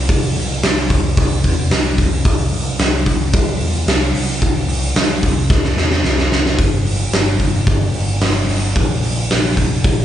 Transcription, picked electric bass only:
0, 0, Header, 1, 2, 480
1, 0, Start_track
1, 0, Tempo, 542005
1, 77, Time_signature, 4, 2, 24, 8
1, 8895, End_track
2, 0, Start_track
2, 0, Title_t, "Picked electric bass"
2, 0, Program_c, 0, 34
2, 78, Note_on_c, 0, 36, 95
2, 300, Note_off_c, 0, 36, 0
2, 330, Note_on_c, 0, 36, 95
2, 546, Note_off_c, 0, 36, 0
2, 567, Note_on_c, 0, 36, 87
2, 784, Note_off_c, 0, 36, 0
2, 799, Note_on_c, 0, 36, 101
2, 1020, Note_off_c, 0, 36, 0
2, 1037, Note_on_c, 0, 36, 94
2, 1259, Note_off_c, 0, 36, 0
2, 1273, Note_on_c, 0, 40, 91
2, 1496, Note_off_c, 0, 40, 0
2, 1512, Note_on_c, 0, 36, 91
2, 1736, Note_off_c, 0, 36, 0
2, 1757, Note_on_c, 0, 36, 90
2, 1978, Note_off_c, 0, 36, 0
2, 1997, Note_on_c, 0, 36, 97
2, 2218, Note_off_c, 0, 36, 0
2, 2230, Note_on_c, 0, 36, 87
2, 2454, Note_off_c, 0, 36, 0
2, 2470, Note_on_c, 0, 36, 92
2, 2694, Note_off_c, 0, 36, 0
2, 2709, Note_on_c, 0, 36, 91
2, 2933, Note_off_c, 0, 36, 0
2, 2956, Note_on_c, 0, 36, 88
2, 3177, Note_off_c, 0, 36, 0
2, 3189, Note_on_c, 0, 40, 81
2, 3413, Note_off_c, 0, 40, 0
2, 3421, Note_on_c, 0, 36, 99
2, 3649, Note_off_c, 0, 36, 0
2, 3668, Note_on_c, 0, 36, 87
2, 3892, Note_off_c, 0, 36, 0
2, 3917, Note_on_c, 0, 36, 91
2, 4137, Note_off_c, 0, 36, 0
2, 4143, Note_on_c, 0, 36, 88
2, 4369, Note_off_c, 0, 36, 0
2, 4381, Note_on_c, 0, 36, 80
2, 4608, Note_off_c, 0, 36, 0
2, 4630, Note_on_c, 0, 36, 96
2, 4853, Note_off_c, 0, 36, 0
2, 4870, Note_on_c, 0, 36, 94
2, 5093, Note_off_c, 0, 36, 0
2, 5111, Note_on_c, 0, 40, 77
2, 5333, Note_off_c, 0, 40, 0
2, 5352, Note_on_c, 0, 36, 84
2, 5574, Note_off_c, 0, 36, 0
2, 5582, Note_on_c, 0, 36, 88
2, 5809, Note_off_c, 0, 36, 0
2, 5830, Note_on_c, 0, 31, 88
2, 6235, Note_off_c, 0, 31, 0
2, 6304, Note_on_c, 0, 31, 93
2, 6510, Note_off_c, 0, 31, 0
2, 6550, Note_on_c, 0, 31, 91
2, 6754, Note_off_c, 0, 31, 0
2, 6792, Note_on_c, 0, 31, 84
2, 6995, Note_off_c, 0, 31, 0
2, 7031, Note_on_c, 0, 31, 79
2, 7234, Note_off_c, 0, 31, 0
2, 7265, Note_on_c, 0, 31, 85
2, 7471, Note_off_c, 0, 31, 0
2, 7518, Note_on_c, 0, 31, 87
2, 7718, Note_off_c, 0, 31, 0
2, 7754, Note_on_c, 0, 34, 87
2, 7956, Note_off_c, 0, 34, 0
2, 7996, Note_on_c, 0, 34, 93
2, 8198, Note_off_c, 0, 34, 0
2, 8239, Note_on_c, 0, 34, 91
2, 8642, Note_off_c, 0, 34, 0
2, 8720, Note_on_c, 0, 34, 87
2, 8895, Note_off_c, 0, 34, 0
2, 8895, End_track
0, 0, End_of_file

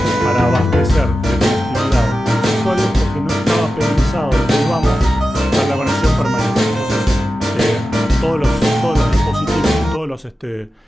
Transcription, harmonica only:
0, 0, Header, 1, 2, 480
1, 0, Start_track
1, 0, Tempo, 514580
1, 832, Time_signature, 4, 2, 24, 8
1, 9304, End_track
2, 0, Start_track
2, 0, Title_t, "Harmonica"
2, 0, Program_c, 0, 22
2, 0, Note_on_c, 0, 71, 113
2, 811, Note_off_c, 0, 71, 0
2, 1341, Note_on_c, 0, 79, 85
2, 1636, Note_off_c, 0, 79, 0
2, 1655, Note_on_c, 0, 75, 79
2, 1819, Note_on_c, 0, 70, 85
2, 1833, Note_off_c, 0, 75, 0
2, 1979, Note_on_c, 0, 67, 73
2, 1993, Note_off_c, 0, 70, 0
2, 2145, Note_on_c, 0, 70, 66
2, 2159, Note_off_c, 0, 67, 0
2, 2300, Note_on_c, 0, 67, 75
2, 2314, Note_off_c, 0, 70, 0
2, 2441, Note_off_c, 0, 67, 0
2, 2461, Note_on_c, 0, 67, 86
2, 2704, Note_off_c, 0, 67, 0
2, 4205, Note_on_c, 0, 79, 89
2, 4509, Note_off_c, 0, 79, 0
2, 4523, Note_on_c, 0, 75, 74
2, 4672, Note_off_c, 0, 75, 0
2, 4696, Note_on_c, 0, 82, 78
2, 4839, Note_off_c, 0, 82, 0
2, 4855, Note_on_c, 0, 75, 83
2, 5023, Note_on_c, 0, 72, 76
2, 5037, Note_off_c, 0, 75, 0
2, 5163, Note_off_c, 0, 72, 0
2, 5180, Note_on_c, 0, 79, 81
2, 5339, Note_on_c, 0, 72, 81
2, 5353, Note_off_c, 0, 79, 0
2, 5502, Note_on_c, 0, 70, 79
2, 5516, Note_off_c, 0, 72, 0
2, 5642, Note_off_c, 0, 70, 0
2, 5654, Note_on_c, 0, 75, 78
2, 5798, Note_off_c, 0, 75, 0
2, 5819, Note_on_c, 0, 70, 92
2, 5978, Note_on_c, 0, 67, 81
2, 5992, Note_off_c, 0, 70, 0
2, 6140, Note_on_c, 0, 72, 79
2, 6154, Note_off_c, 0, 67, 0
2, 6282, Note_off_c, 0, 72, 0
2, 6298, Note_on_c, 0, 72, 96
2, 6752, Note_off_c, 0, 72, 0
2, 8058, Note_on_c, 0, 79, 89
2, 8357, Note_off_c, 0, 79, 0
2, 8379, Note_on_c, 0, 75, 77
2, 8523, Note_off_c, 0, 75, 0
2, 8544, Note_on_c, 0, 82, 75
2, 8685, Note_off_c, 0, 82, 0
2, 8703, Note_on_c, 0, 75, 83
2, 8867, Note_on_c, 0, 70, 82
2, 8881, Note_off_c, 0, 75, 0
2, 9021, Note_on_c, 0, 79, 79
2, 9035, Note_off_c, 0, 70, 0
2, 9184, Note_on_c, 0, 70, 82
2, 9198, Note_off_c, 0, 79, 0
2, 9304, Note_off_c, 0, 70, 0
2, 9304, End_track
0, 0, End_of_file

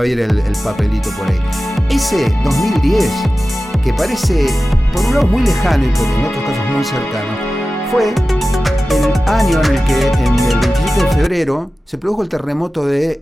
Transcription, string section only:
0, 0, Header, 1, 2, 480
1, 0, Start_track
1, 0, Key_signature, 3, "minor"
1, 0, Tempo, 491803
1, 290, Time_signature, 4, 2, 24, 8
1, 10996, End_track
2, 0, Start_track
2, 0, Title_t, "String section"
2, 0, Program_c, 0, 48
2, 288, Note_on_c, 0, 61, 66
2, 289, Note_on_c, 0, 54, 72
2, 289, Note_on_c, 0, 57, 65
2, 290, Note_on_c, 0, 69, 79
2, 2190, Note_off_c, 0, 61, 0
2, 2211, Note_on_c, 0, 59, 65
2, 4091, Note_off_c, 0, 54, 0
2, 4091, Note_off_c, 0, 57, 0
2, 4091, Note_off_c, 0, 69, 0
2, 4130, Note_on_c, 0, 52, 74
2, 4131, Note_on_c, 0, 56, 70
2, 4132, Note_on_c, 0, 68, 83
2, 6012, Note_off_c, 0, 59, 0
2, 6051, Note_on_c, 0, 61, 69
2, 7932, Note_off_c, 0, 52, 0
2, 7932, Note_off_c, 0, 56, 0
2, 7932, Note_off_c, 0, 68, 0
2, 7951, Note_off_c, 0, 61, 0
2, 7972, Note_on_c, 0, 69, 87
2, 7973, Note_on_c, 0, 61, 69
2, 7974, Note_on_c, 0, 54, 72
2, 7974, Note_on_c, 0, 57, 74
2, 10996, Note_off_c, 0, 54, 0
2, 10996, Note_off_c, 0, 57, 0
2, 10996, Note_off_c, 0, 61, 0
2, 10996, Note_off_c, 0, 69, 0
2, 10996, End_track
0, 0, End_of_file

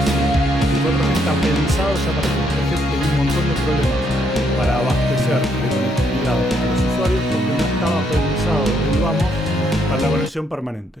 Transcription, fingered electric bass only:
0, 0, Header, 1, 2, 480
1, 0, Start_track
1, 0, Tempo, 537153
1, 1503, Time_signature, 4, 2, 24, 8
1, 9201, End_track
2, 0, Start_track
2, 0, Title_t, "Fingered electric bass"
2, 0, Program_c, 0, 33
2, 61, Note_on_c, 0, 37, 87
2, 262, Note_off_c, 0, 37, 0
2, 302, Note_on_c, 0, 37, 94
2, 503, Note_off_c, 0, 37, 0
2, 548, Note_on_c, 0, 49, 85
2, 746, Note_off_c, 0, 49, 0
2, 787, Note_on_c, 0, 37, 85
2, 985, Note_off_c, 0, 37, 0
2, 1025, Note_on_c, 0, 41, 99
2, 1224, Note_off_c, 0, 41, 0
2, 1260, Note_on_c, 0, 37, 95
2, 1461, Note_off_c, 0, 37, 0
2, 1519, Note_on_c, 0, 37, 90
2, 1969, Note_off_c, 0, 37, 0
2, 1987, Note_on_c, 0, 37, 93
2, 2214, Note_off_c, 0, 37, 0
2, 2220, Note_on_c, 0, 37, 96
2, 2448, Note_off_c, 0, 37, 0
2, 2453, Note_on_c, 0, 37, 90
2, 2687, Note_off_c, 0, 37, 0
2, 2702, Note_on_c, 0, 37, 79
2, 2931, Note_off_c, 0, 37, 0
2, 2938, Note_on_c, 0, 37, 92
2, 3169, Note_off_c, 0, 37, 0
2, 3184, Note_on_c, 0, 35, 92
2, 3424, Note_off_c, 0, 35, 0
2, 3424, Note_on_c, 0, 36, 92
2, 3571, Note_off_c, 0, 36, 0
2, 3654, Note_on_c, 0, 36, 86
2, 3805, Note_off_c, 0, 36, 0
2, 3888, Note_on_c, 0, 36, 89
2, 4188, Note_off_c, 0, 36, 0
2, 4381, Note_on_c, 0, 36, 86
2, 4529, Note_off_c, 0, 36, 0
2, 4633, Note_on_c, 0, 46, 83
2, 4778, Note_off_c, 0, 46, 0
2, 4857, Note_on_c, 0, 36, 89
2, 5006, Note_off_c, 0, 36, 0
2, 5097, Note_on_c, 0, 43, 90
2, 5246, Note_off_c, 0, 43, 0
2, 5344, Note_on_c, 0, 35, 88
2, 5491, Note_off_c, 0, 35, 0
2, 5576, Note_on_c, 0, 35, 88
2, 5726, Note_off_c, 0, 35, 0
2, 5814, Note_on_c, 0, 35, 88
2, 6112, Note_off_c, 0, 35, 0
2, 6310, Note_on_c, 0, 35, 87
2, 6455, Note_off_c, 0, 35, 0
2, 6524, Note_on_c, 0, 44, 75
2, 6678, Note_off_c, 0, 44, 0
2, 6774, Note_on_c, 0, 35, 91
2, 6924, Note_off_c, 0, 35, 0
2, 7011, Note_on_c, 0, 42, 93
2, 7162, Note_off_c, 0, 42, 0
2, 7265, Note_on_c, 0, 32, 94
2, 7411, Note_off_c, 0, 32, 0
2, 7490, Note_on_c, 0, 32, 92
2, 7642, Note_off_c, 0, 32, 0
2, 7722, Note_on_c, 0, 32, 90
2, 8024, Note_off_c, 0, 32, 0
2, 8227, Note_on_c, 0, 32, 97
2, 8373, Note_off_c, 0, 32, 0
2, 8453, Note_on_c, 0, 41, 75
2, 8603, Note_off_c, 0, 41, 0
2, 8698, Note_on_c, 0, 32, 92
2, 8847, Note_off_c, 0, 32, 0
2, 8946, Note_on_c, 0, 39, 88
2, 9092, Note_off_c, 0, 39, 0
2, 9201, End_track
0, 0, End_of_file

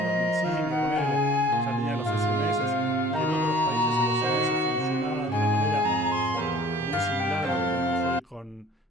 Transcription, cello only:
0, 0, Header, 1, 2, 480
1, 0, Start_track
1, 0, Tempo, 1079137
1, 438, Time_signature, 3, 2, 24, 8
1, 3646, End_track
2, 0, Start_track
2, 0, Title_t, "Cello"
2, 0, Program_c, 0, 42
2, 0, Note_on_c, 0, 53, 91
2, 196, Note_off_c, 0, 53, 0
2, 199, Note_on_c, 0, 51, 84
2, 433, Note_off_c, 0, 51, 0
2, 437, Note_on_c, 0, 49, 86
2, 671, Note_off_c, 0, 49, 0
2, 674, Note_on_c, 0, 46, 91
2, 909, Note_off_c, 0, 46, 0
2, 911, Note_on_c, 0, 44, 92
2, 1152, Note_off_c, 0, 44, 0
2, 1156, Note_on_c, 0, 48, 88
2, 1399, Note_off_c, 0, 48, 0
2, 1404, Note_on_c, 0, 51, 98
2, 1644, Note_off_c, 0, 51, 0
2, 1647, Note_on_c, 0, 46, 92
2, 1883, Note_off_c, 0, 46, 0
2, 1887, Note_on_c, 0, 51, 94
2, 2122, Note_off_c, 0, 51, 0
2, 2125, Note_on_c, 0, 48, 91
2, 2360, Note_off_c, 0, 48, 0
2, 2362, Note_on_c, 0, 44, 100
2, 2598, Note_off_c, 0, 44, 0
2, 2601, Note_on_c, 0, 41, 87
2, 2838, Note_off_c, 0, 41, 0
2, 2841, Note_on_c, 0, 40, 101
2, 3078, Note_off_c, 0, 40, 0
2, 3081, Note_on_c, 0, 43, 91
2, 3318, Note_off_c, 0, 43, 0
2, 3320, Note_on_c, 0, 41, 94
2, 3646, Note_off_c, 0, 41, 0
2, 3646, End_track
0, 0, End_of_file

